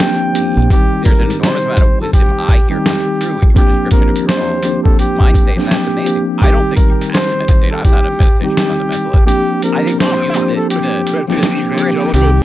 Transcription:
Already playing: F3 A#3 C4 D4 G4 G5
0.00 snare, closed hi-hat
0.33 F3 A#3 C4 D4 G4, closed hi-hat
0.57 A#1
0.70 D#3 G3 C4 D#4 G4, kick, closed hi-hat
1.05 A#4, kick, closed hi-hat
1.30 closed hi-hat
1.43 C5, snare, closed hi-hat
1.77 kick, closed hi-hat
2.01 A4
2.13 G4, kick, closed hi-hat
2.49 kick, closed hi-hat
2.69 D#3 G3 C4 D#4 G4
2.86 snare, closed hi-hat
3.21 closed hi-hat
3.43 kick
3.54 F3 A#3 C4 D4 G4, kick, closed hi-hat
3.91 F3 A#3 C4 D4 G4 A#4, kick, closed hi-hat
4.16 closed hi-hat
4.28 C5, snare, closed hi-hat
4.63 F3 A#3 C4 D4 G4, closed hi-hat
4.84 A4, kick
4.99 G4, closed hi-hat
5.21 kick
5.34 kick, closed hi-hat
5.56 F3 A#3 C4 D4 G4, snare
5.71 snare, closed hi-hat
6.05 F3 A#3 C4 D4 G4, closed hi-hat
6.42 D#3 G3 C4 D#4 G4, kick, closed hi-hat
6.76 A#4, kick, closed hi-hat
7.01 closed hi-hat
7.13 C5, snare, closed hi-hat
7.48 kick, closed hi-hat
7.71 A4
7.84 G4, kick, closed hi-hat
8.20 kick, closed hi-hat
8.41 D#3 G3 C4 D#4 G4
8.57 snare, closed hi-hat
8.92 closed hi-hat
9.14 kick
9.26 F3 A#3 C4 D4 G4, closed hi-hat
9.62 F3 A#3 C4 D4 G4 A#4, closed hi-hat
9.87 closed hi-hat
9.99 C5, snare, closed hi-hat
10.34 F3 A#3 C4 D4 G4, closed hi-hat
10.56 A4
10.70 G4, closed hi-hat
11.07 closed hi-hat
11.28 F3 A#3 C4 D4 G4, snare
11.43 snare, closed hi-hat
11.76 F3 A#3 C4 D4 G4, closed hi-hat
12.14 C2 D#3 G3 C4 D#4 G4, closed hi-hat

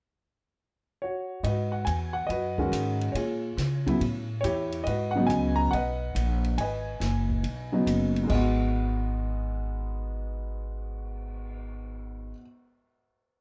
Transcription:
1.02 F#4 C#5
1.43 G#2 F#4 B4 D#5, ride
1.72 F#5
1.85 E2 G#5, hi-hat pedal, ride
2.13 F#5
2.27 F#2 F#4 B4 D#5, ride
2.58 D#3 G#3 C#4 F#4, kick
2.72 G#2, hi-hat pedal, ride
3.01 ride
3.12 A#2 F4 G#4 C#5, ride
3.57 C#3, snare, hi-hat pedal, ride
3.86 C#3 F#3 B3 E4, kick, ride
4.01 A2, ride
4.41 E2 E4 G4 C#5, hi-hat pedal, ride
4.72 ride
4.84 G#2 B4 D#5, ride
4.88 F#4
5.11 F#5
5.16 C#3 F#3 B3 D#4
5.27 C#2 G#5, hi-hat pedal, ride
5.56 A#5
5.71 B1 D#5 F#5, ride
5.75 B4
6.15 A#1, hi-hat pedal, ride
6.44 ride
6.58 G#1 B4 D#5 G#5, ride
7.00 F#1, snare, hi-hat pedal, ride
7.30 kick
7.43 B1, ride
7.72 C#3 F#3 B3 D#4
7.86 F#1, hi-hat pedal, ride
8.16 ride
8.23 G#2
8.27 G#1 G#3 B3 D#5, kick, crash
8.35 F#4
8.58 cymbal swell

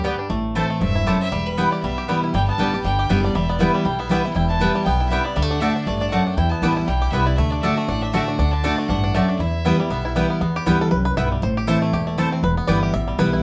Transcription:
Already playing: D2 G4
0.04 G2 G3 B3 G4 D5 G5
0.19 D4
0.30 A1 A2 A3
0.55 E3 A3 C4 E4 A4 C5 A5
0.70 A3
0.81 E1 G2 C4 E5
0.95 E4
1.06 F#2 A3 E4 G4 C5 A5
1.21 C4 E5
1.32 E1 E2 G3
1.46 B4
1.57 E3 G3 B3 E4 B4 G5
1.71 G4 D5
1.83 B1 B2 G3 E5
1.98 G4
2.08 E3 G3 B3 E4 B4 G5
2.24 E4
2.34 G1 G2 G3 G5
2.48 B3 A5
2.58 A1 D3 G3 B3 D4 G4 D5 G5
2.73 B3 G4
2.84 G1 D3 G3 G5
2.99 G4
3.09 F#1 D3 G3 B3 G4 D5 E5 G5
3.24 D4 D5
3.35 E1 E2 G3 E5
3.49 B3 D5
3.59 E3 G3 B3 E4 B4 E5 G5
3.74 G3
3.85 B1 B2 E4 G5
3.99 B3 E5
4.09 E3 G3 B3 E4 B4 E5 G5
4.24 B3 E4
4.34 E1 E2 E4 G5
4.49 E3 A5
4.60 E3 G3 B3 E4 B4 G5
4.75 G3
4.85 B1 B2 B3 G5
5.00 E4
5.09 C3 G3 B3 E4 B4 E5 G5
5.24 B3 D5
5.36 D2 D3 G3 E5
5.42 A3
5.49 D4 F#5
5.60 D3 A3 D4 F#4 D5 E5 A5
5.76 D4
5.85 A1 G2 A3 D5
5.99 D4 D5
6.10 F#2 A3 F#4 D5 F#5 A5
6.27 D4
6.35 E2 E4 G5
6.50 B3 A5
6.62 A1 E3 G3 B3 E4 G4 B4 G5
6.77 E4
6.86 B1 B2 G3 G5
7.02 G4
7.11 C2 C3 B3 E4 B4 E5 G5
7.25 E4 D5
7.36 D2 D3 A3 E5
7.51 D4 D5
7.61 D3 A3 D4 F#4 D5 E5 A5
7.77 A3
7.87 A1 A2 D4 F#5
8.02 D4 E5
8.13 D3 A3 D4 F#4 D5 E5 A5
8.28 D4
8.37 D2 D3 D4 F#5
8.51 D3 A5
8.64 D3 A3 D4 F#4 D5 A5
8.78 A3
8.88 A1 G2 D4 F#5
9.04 D4
9.14 F#2 A3 F#4 D5 E5 A5
9.28 D4 D5
9.39 E2 E4 E5
9.65 E3 G3 B3 E4 B4 G5
9.78 G3 B3 E4
9.90 B1 B2 B3 E5
10.05 E4
10.15 E3 G3 B3 E4 B4 G5
10.30 B3
10.41 E2 B3
10.56 G4
10.66 D2 E3 G3 B3 E4 B4 G5
10.81 A4
10.91 C2 F#2 B4
11.05 B4
11.17 B1 G2 B3 E4 B4 E5 G5
11.32 G3
11.42 A1 A2 C5
11.57 G4
11.67 E3 A3 C4 E4 C5 A5
11.82 A3
11.93 E1 E2 G4
12.07 A3
12.18 E3 A3 C4 E4 A4 C5 A5
12.32 C4
12.43 E1 E2 B4
12.57 B3
12.67 G1 E3 G3 B3 E4 B4 D5 G5
12.83 G4
12.94 A1 B2 E5
13.08 G3
13.18 B1 E3 G3 B3 E4 B4 G5
13.33 E4

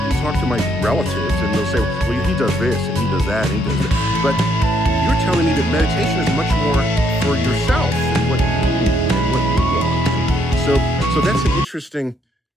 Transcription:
Already playing: G#2 C#4 C#5
0.09 F#1 F#2 C#3 F#3 A3 C#4 F#4 A4 F#5, kick, closed hi-hat
0.34 F#1 B4, kick, closed hi-hat
0.56 F#1 F#2 C#3 F#3 A4 D#5, snare, closed hi-hat
0.81 E1 G#4, closed hi-hat
1.04 F#1 F#2 C#3 F#3 B4 C#5, closed hi-hat
1.27 E2 C#3 F#3 A4, kick, closed hi-hat
1.52 F#1 C#5, snare, closed hi-hat
1.75 C#3 F#3 A3 C#4 F#4 B4, kick, closed hi-hat
1.79 F#3
1.99 F#1 F#2 C#3 F#3 A3 C#4 F#4 A4, kick, closed hi-hat
2.24 B4, kick, closed hi-hat
2.47 F#1 F#2 C#3 F#3 A4, snare, closed hi-hat
2.61 snare
2.72 G#4, closed hi-hat
2.95 F#1 F#2 C#3 F#3 B4, closed hi-hat
3.19 C#3 F#3 A4, kick, closed hi-hat
3.43 C#2 C#5, snare, closed hi-hat
3.66 C#2 C#3 F#3 A3 C#4 F#4 B4, snare
3.80 snare
3.89 A1 A2 E3 A3 C#4 E4 A4 C#5, kick, crash
3.94 B5
4.13 A1 E3 A3 A4, ride
4.37 A1 A4, snare, ride
4.61 A1 B4 A5, kick, ride
4.85 E2 A2 E3 A3 A4, kick, ride
5.08 A1 A4, kick, snare, ride
5.33 E1 A2 E3 A3 C#5 G#5, snare, ride
5.56 E2 E3 A3 G#4, snare, ride
5.79 A1 A2 E3 A3 A4 C#5 F#5, kick, ride
6.02 A1 E3 A3 A4, ride
6.26 A1 A4, snare, ride
6.50 A1 B4 E5, kick, ride
6.74 A1 A2 E3 A3 A4 E5, kick, ride
6.97 A1 A4 D#5, kick, ride
7.20 E2 A2 E3 C#5 E5, snare, ride
7.24 A3
7.44 A1 E3 A3 G#4, ride
7.67 E1 E2 B2 E3 G#3 C#4 G#4 B4 F#5, kick, ride
7.91 E1 B2 E3 G#4 G#5, ride
8.15 E1 G#4, snare, ride
8.39 E1 A4 G#5, kick, ride
8.62 B1 E2 B2 E3 G#4, kick, ride
8.86 E1 G#4, kick, ride
9.09 B1 E2 B2 E3 B4 B5, snare, ride
9.32 B1 B2 E3 G#4, snare, ride
9.56 E1 E2 B2 E3 B4 C#6, kick, ride
9.80 E1 B2 E3 G#4 B5, ride
10.04 E1 G#4, snare, ride
10.27 E1 A4 F#5, kick, ride
10.50 E1 E2 B2 G#4 E5, kick, ride
10.54 E3
10.74 E1 G#4, kick, ride
10.98 B1 E2 B2 B4 C#6, snare
11.02 E3
11.22 C2 B2 E3 G#4, snare
11.35 snare
11.45 C#2 C#3 F3 G#3 B3 C#4 F4 B4, kick, crash
11.50 C#6

